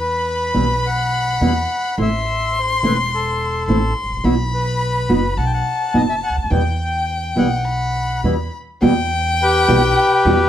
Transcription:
Already playing: upright bass E2, violin B5
0.00 bandoneon B4
0.54 upright bass B1, nylon-string guitar B2 E3 G3 B3 E4
0.86 bandoneon F#5
1.41 upright bass E2, nylon-string guitar B2 E3 G3 B3 E4
1.98 upright bass A1, nylon-string guitar E3 A3 C4 E4, violin C6
2.02 bandoneon E5
2.58 bandoneon C5
2.83 upright bass E1, nylon-string guitar E3 A3 C4 E4, bandoneon B4
3.15 bandoneon A4
3.68 upright bass A1, nylon-string guitar E3 A3 C4 E4, violin C6
4.03 upright bass G#1
4.10 upright bass A1
4.17 upright bass A#1
4.24 upright bass B1, nylon-string guitar B2 E3 B3 E4 F#4, violin B5
4.54 bandoneon B4
5.09 upright bass F#1, nylon-string guitar B2 F#3 B3 D#4 F#4
5.37 upright bass B1, bandoneon F#5, violin A5
5.46 bandoneon G5
5.54 bandoneon F#5
5.94 upright bass F#1, nylon-string guitar B2 F#3 B3 D#4 F#4, bandoneon D#5
6.09 bandoneon E5
6.23 bandoneon F#5
6.30 upright bass C#2
6.37 upright bass D2
6.44 upright bass D#2
6.50 upright bass E2, nylon-string guitar B2 E3 G3 B3 E4, violin G5, bandoneon G5
7.35 upright bass B1, nylon-string guitar B2 E3 G3 B3 E4, bandoneon F#5
7.65 violin B5
8.23 upright bass E2, nylon-string guitar B2 E3 G3 B3 E4
8.82 upright bass E2, nylon-string guitar B2 E3 G3 B3 F#4, violin G5
9.42 bandoneon G4 B4
9.68 upright bass B1, nylon-string guitar B2 E3 G3 B3 F#4
10.25 upright bass E2, nylon-string guitar B2 E3 G3 B3 F#4

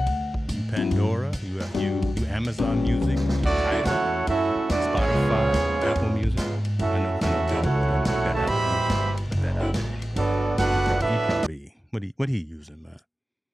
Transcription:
Already playing: grand piano F#5
0.06 upright bass D2, kick, ride
0.34 kick
0.49 upright bass A2, kick, hi-hat pedal, ride
0.76 grand piano F#3 C#4 E4, muted upright bass stroke, ride
0.91 upright bass G2, kick, ride
1.33 upright bass F#2, kick, hi-hat pedal, ride
1.60 snare, ride
1.74 upright bass E2, grand piano G3 D4 F#4, kick, snare, ride
2.02 kick, ride
2.17 upright bass D2, kick, hi-hat pedal, ride
2.45 ride
2.58 upright bass A1, grand piano G3 B3 C#4, kick, ride
2.87 kick
3.01 upright bass C#2, hi-hat pedal, high tom
3.16 snare
3.29 snare
3.43 upright bass D2, trombone section F#3 A3 D4, trumpet section A3 E4 F#4 D5, kick, crash
3.70 saxophone section D3 F#3 C#4 E4
3.85 upright bass E2, trombone section A3 C#4 F#4, trumpet section E4 A4 C#5 F#5, kick, snare, hi-hat pedal, ride
4.27 upright bass F#2, trombone section A3 C#4 E4, trumpet section C#4 F#4 A4 E5, kick, ride
4.55 muted upright bass stroke
4.69 upright bass E2, trombone section F#3 A3 D4, trumpet section A3 E4 F#4 D5, kick, snare, hi-hat pedal, ride
4.97 trombone section F3 G#3 C#4, trumpet section B3 F4 G#4 C#5, kick, crash
5.11 upright bass C#2, saxophone section C#3 G#3 B3 F4
5.54 upright bass D#2, kick, snare, hi-hat pedal, ride
5.81 saxophone section C#3 G#3 B3 F4, ride
5.95 upright bass F2, kick, ride
6.23 kick
6.37 upright bass G#2, saxophone section C#3 G#3 B3 F4, kick, snare, hi-hat pedal, ride
6.65 ride
6.79 upright bass F#2, trombone section A3 C#4 E4, trumpet section C#4 F#4 A4 E5, kick, ride
7.20 upright bass E2, trombone section A3 C#4 E4, trumpet section C#4 F#4 A4 E5, kick, snare, hi-hat pedal, ride
7.49 saxophone section C#3 F#3 A3 E4, ride
7.63 upright bass C#2, trombone section A3 C#4 F#4, trumpet section E4 A4 C#5 F#5, kick, ride
8.05 upright bass B1, trombone section A3 C#4 F#4, trumpet section E4 A4 C#5 F#5, kick, snare, hi-hat pedal, ride
8.33 trombone section C#3 E3 A3, trumpet section F#4 C#5 E5 A5
8.47 upright bass A1, trombone section B2 E3 G3, trumpet section G4 C5 E5 B5, kick, ride
8.90 upright bass G1, kick, snare, hi-hat pedal, ride
9.17 ride
9.32 upright bass F#1, kick, ride
9.59 saxophone section D3 F#3 C4 E4
9.74 upright bass A1, kick, snare, hi-hat pedal, ride
10.02 ride
10.15 upright bass G1, trombone section F#3 B3 D4, trumpet section B3 F#4 A4 D5, kick, ride
10.57 upright bass F#1, trombone section B3 D4 F#4, trumpet section D4 A4 B4 F#5, kick, snare, hi-hat pedal, ride
10.72 snare
10.86 snare, ride
11.00 upright bass A1, trombone section F#3 B3 E4, trumpet section D4 A4 B4 E5, kick, ride
11.29 snare
11.42 upright bass B1, trombone section F#3 B3 D4, kick, snare, hi-hat pedal, ride

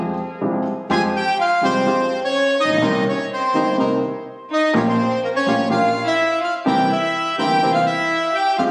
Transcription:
Already playing: upright bass F2, grand piano F2 F3 G#3 C4 G4
0.41 upright bass C2, grand piano C2 C3 F3 G#3 C4 G4
0.89 upright bass F2, grand piano F2 F3 G#3 C4 G4, bandoneon G#3 F4 G4 G#5, violin G#4
1.16 violin G4, bandoneon G5
1.39 violin F4, bandoneon F5
1.61 upright bass C2, grand piano C2 C3 F3 G#3 C4 G4, bandoneon G#3 F4 G4 C5, violin C4
1.86 upright bass F2, grand piano F2 F3 G#3 C4 G4, bandoneon G#3 F4 G4
2.25 violin C#4, bandoneon C#5
2.59 violin D#4, bandoneon D#5
2.65 upright bass A1, grand piano A1
2.70 upright bass A#1, grand piano A#1
2.76 upright bass B1, grand piano B1
2.82 upright bass C2, grand piano C2 C3 D#3 A#3 C4 G4, bandoneon C4 D#4 A#4
3.07 violin C#4, bandoneon C#5
3.32 violin C4, bandoneon C5
3.54 upright bass G1, grand piano G1 G2 D#3 A#3 C4 G4, bandoneon C4 D#4 A#4
3.78 upright bass C2, grand piano C2 C3 D#3 A#3 C4 G4, bandoneon C4 D#4 A#4
4.50 violin D#4, bandoneon D#5
4.73 grand piano A#1 A#2 F3 A#3 C#4 G4, upright bass A#1, bandoneon A#3 F4 G4 C#5, violin C#4
4.85 violin C4, bandoneon C5
5.23 violin A#3, bandoneon A#4
5.33 violin C#4, bandoneon C#5
5.46 upright bass A#1, grand piano A#1 A#2 F3 A#3 C#4 G4, bandoneon A#3 F4 G4
5.70 grand piano A#1 A#2 F3 A#3 C#4 G4, upright bass A#1, bandoneon A#3 F4 G4 F5, violin F4
6.04 violin E4, bandoneon E5
6.40 violin F4, bandoneon F5
6.64 grand piano C2 C3 E3 A#3 C4 G4, upright bass C2, bandoneon C4 E4 A#4 G5, violin G4
6.88 violin E4
6.92 bandoneon E5
7.36 grand piano G1 G2 E3 A#3 C4 G4, upright bass G1, bandoneon C4 E4 A#4 G5, violin G4
7.63 upright bass C2, grand piano C2 C3 E3 A#3 C4 G4, bandoneon C4 E4 A#4
7.72 violin F4, bandoneon F5
7.85 violin E4, bandoneon E5
8.33 violin G4, bandoneon G5
8.57 upright bass F2, grand piano F2 F3 G#3 C4 G4, bandoneon G#3 F4 G4 F5, violin F4

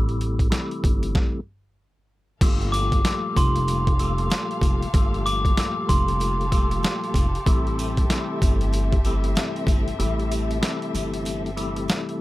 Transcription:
Already playing: upright bass A1, tonewheel organ C3 E3 G3 A3
0.09 closed hi-hat
0.21 closed hi-hat
0.39 kick, closed hi-hat
0.50 tonewheel organ C3 E3 G3 A3, snare, closed hi-hat
0.71 closed hi-hat
0.84 upright bass G1, kick, closed hi-hat
1.03 closed hi-hat
1.15 kick, snare
2.41 upright bass G1, tonewheel organ A#2 F3 G3 A3, string section A#2 G4 A4 F5, kick, closed hi-hat, crash, sleigh bells
2.62 closed hi-hat
2.72 glockenspiel D6, closed hi-hat, sleigh bells
2.92 kick, closed hi-hat
3.05 tonewheel organ A#2 F3 G3 A3, snare, closed hi-hat, sleigh bells
3.37 upright bass F1, glockenspiel C6, kick, closed hi-hat, sleigh bells
3.56 closed hi-hat
3.67 closed hi-hat, sleigh bells
3.87 kick, closed hi-hat
3.99 tonewheel organ A#2 F3 G3 A3, closed hi-hat, sleigh bells
4.18 closed hi-hat
4.30 snare, closed hi-hat, sleigh bells
4.51 closed hi-hat
4.62 upright bass F1, kick, closed hi-hat, sleigh bells
4.82 closed hi-hat
4.93 upright bass G1, tonewheel organ A#2 F3 G3 A3, kick, closed hi-hat, sleigh bells
5.14 closed hi-hat
5.26 glockenspiel D6, closed hi-hat, sleigh bells
5.45 kick, closed hi-hat
5.57 tonewheel organ A#2 F3 G3 A3, snare, closed hi-hat, sleigh bells
5.89 upright bass F1, glockenspiel C6, kick, closed hi-hat, sleigh bells
6.08 closed hi-hat
6.20 closed hi-hat, sleigh bells
6.41 closed hi-hat
6.51 tonewheel organ A#2 F3 G3 A3, kick, closed hi-hat, sleigh bells
6.71 closed hi-hat
6.83 snare, closed hi-hat, sleigh bells
7.04 closed hi-hat
7.14 upright bass F1, kick, closed hi-hat, sleigh bells
7.35 closed hi-hat
7.46 upright bass A1, tonewheel organ C3 E3 G3 A3, string section C4 E5, kick, closed hi-hat, sleigh bells
7.67 closed hi-hat
7.79 closed hi-hat, sleigh bells
7.97 kick, closed hi-hat
8.09 tonewheel organ C3 E3 G3 A3, snare, closed hi-hat, sleigh bells
8.42 upright bass G1, kick, closed hi-hat, sleigh bells
8.61 closed hi-hat
8.73 closed hi-hat, sleigh bells
8.93 kick, closed hi-hat
9.04 tonewheel organ C3 E3 G3 A3, closed hi-hat, sleigh bells
9.24 closed hi-hat
9.35 snare, closed hi-hat, sleigh bells
9.56 closed hi-hat
9.67 upright bass G1, kick, closed hi-hat, sleigh bells
9.88 closed hi-hat
9.98 upright bass A1, tonewheel organ C3 E3 G3 A3, closed hi-hat, sleigh bells
10.20 closed hi-hat
10.31 closed hi-hat, sleigh bells
10.51 closed hi-hat
10.61 tonewheel organ C3 E3 G3 A3, snare, closed hi-hat, sleigh bells
10.82 closed hi-hat
10.94 upright bass G1, closed hi-hat, sleigh bells
11.14 closed hi-hat
11.25 closed hi-hat, sleigh bells
11.46 closed hi-hat
11.56 tonewheel organ C3 E3 G3 A3, closed hi-hat, sleigh bells
11.76 closed hi-hat
11.88 snare, closed hi-hat, sleigh bells
12.09 closed hi-hat

